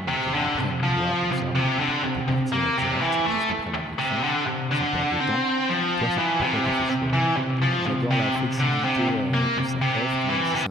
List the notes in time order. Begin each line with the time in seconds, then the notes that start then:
0.08 C3
0.34 D3
0.58 C3
0.83 F3
1.32 C3
1.56 C3
1.80 D3
2.04 C3
2.28 C3
2.52 A#3
2.77 C3
3.01 E3
3.25 A3
3.50 muted distorted electric guitar stroke
3.74 muted distorted electric guitar stroke
3.99 C3
4.23 D3
4.47 C3
4.72 D3
5.20 C4
5.70 F3
6.18 E3
6.42 C3
6.66 C3
6.90 C3
7.13 E3
7.37 C3
7.62 F3
7.87 C3
8.11 C3
8.36 C3
8.60 D3
8.85 C3
9.08 C3
9.34 A#3
9.58 C3
9.82 C3
10.30 E3
10.55 C3